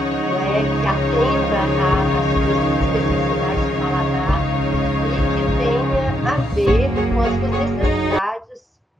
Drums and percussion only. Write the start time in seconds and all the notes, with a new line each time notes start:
1.93 taiko
2.36 taiko
2.81 taiko
3.09 taiko
3.54 taiko
4.29 taiko
4.73 taiko
5.18 taiko
5.48 taiko
5.93 taiko
6.08 taiko low-mid
6.23 taiko mid
6.38 taiko mid
6.53 taiko low
6.67 taiko
7.10 taiko
7.83 taiko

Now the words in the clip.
não é, que atenda às suas especificidades de paladar e que tenha a ver com as suas necessidades